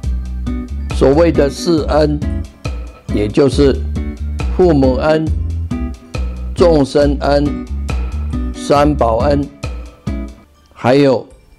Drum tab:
HH |xxxxxxxxxxxxxxxx|xxxxxxxxxxxxxxxx|xxxxxxxxxxxxxxxx|
SD |----r-------r---|----r-------r---|----r-------r---|
BD |o-o-o-o-o-o-o-o-|o-o-o-o-o-o-o-o-|o-o-o-o-o-o-o-o-|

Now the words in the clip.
所谓的四恩，也就是父母恩、众生恩、三宝恩，还有